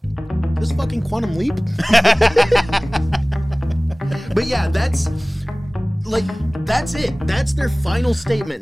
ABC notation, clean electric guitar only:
X:1
M:4/4
L:1/16
Q:"Swing 16ths" 1/4=113
K:D#phr
V:1 name="Clean electric guitar" clef=bass
z D, F, E, D, C, D,2 z G,2 F,2 z G, z | z D, =G, E, D, C, D,2 z G,2 E,2 z G, G, | z D, F, E, D, C, D,2 z G,2 F,2 z G, G, | z D, =G, E, D, C, D,2 z G,2 E,2 z G, G, |]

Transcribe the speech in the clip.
this fucking Quantum Leap?" but yeah, that's like that's it. That's their final statement.